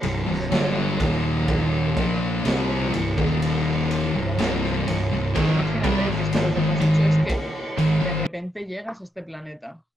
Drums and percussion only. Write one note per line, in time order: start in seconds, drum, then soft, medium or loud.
0.03 ride medium
0.52 snare loud
0.52 ride loud
1.00 kick loud
1.00 snare soft
1.00 ride medium
1.48 kick loud
1.48 ride loud
1.97 kick loud
1.97 ride medium
2.45 snare loud
2.45 ride loud
2.94 ride medium
3.18 kick loud
3.42 ride loud
3.91 ride medium
4.39 snare loud
4.39 ride loud
4.65 snare soft
4.88 snare soft
4.88 ride medium
5.36 kick loud
5.36 crash loud
5.84 kick loud
5.84 ride medium
6.11 snare soft
6.33 snare loud
6.33 ride loud
6.81 ride medium
7.29 kick loud
7.29 ride loud
7.78 ride medium